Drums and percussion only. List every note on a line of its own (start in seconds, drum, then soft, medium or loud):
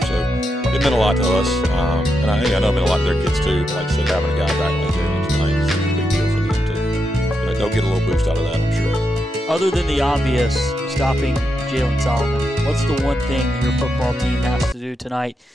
0.02 kick loud
0.43 tambourine medium
0.82 clap loud
1.24 tambourine medium
1.65 kick loud
2.05 tambourine medium
2.46 clap loud
2.87 tambourine medium
3.27 kick loud
3.68 tambourine medium
4.08 clap loud
4.49 clap loud
4.49 tambourine medium
4.89 kick medium
5.29 tambourine medium
5.70 clap loud
6.10 tambourine medium
6.51 kick loud
8.13 kick medium
9.74 kick medium
11.36 kick medium
12.98 kick medium
14.61 kick medium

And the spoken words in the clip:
So it meant a lot to us, um, and I, you know, I know it meant a lot to their kids too. But like I said, having a guy back like Jalen tonight is, is a big deal for them. To they'll get a little boost out of that, I'm sure. Other than the obvious stopping Jalen Solomon, what's the one thing that your football team has to do tonight